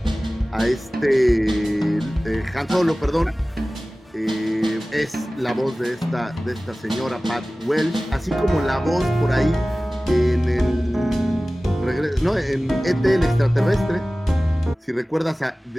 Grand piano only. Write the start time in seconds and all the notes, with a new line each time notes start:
8.31 D#3 G#3 C4 F4
8.49 G#3 D#4
8.86 D#3 C4
9.02 G#3 F4
9.37 D#3 G3 G#3 C4 D#4 F4
9.53 G#3 D#4
10.08 D#3 C4
10.58 C3 G#3
10.94 C3 G#3
11.64 D3 G3 B3 F4
12.69 C3 G3 A#3 D#4
13.06 D#3 C4
13.21 A#3 F4
13.58 G3 D#4
13.76 G3 D#4
14.29 D#3 C4
14.66 C#3 A#3